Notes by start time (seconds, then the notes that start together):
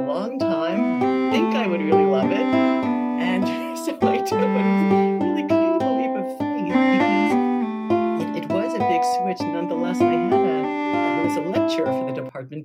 Already playing: C4
0.41 E4
0.73 B3
1.01 C4 G4
1.31 A3 A4
1.65 G3
1.92 G4
2.22 C4 D4
2.53 E4
2.83 B3 D4
3.42 E4
4.01 A3 G4
4.31 G3 A4
4.91 G4
5.21 D4
5.50 E4
5.80 C4
6.40 D4
6.70 C4
7.00 D4 F4
7.30 B3 G4
7.62 A3
7.90 F4
8.20 D4
8.50 E4
8.80 B3
9.40 D4
9.71 B3
10.00 F4
10.32 C4 G4
10.63 D4
10.93 F4
11.24 D4
11.55 E4
11.86 C4